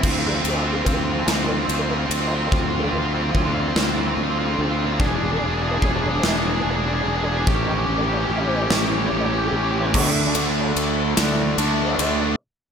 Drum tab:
CC |x-----|------|------|------|
RD |-xxxxx|------|------|------|
SD |---o--|---o--|---o--|---o--|
BD |o-o---|o-o---|o-o---|o-----|

CC |x-----|
RD |-xxxxx|
SD |---o--|
BD |o-----|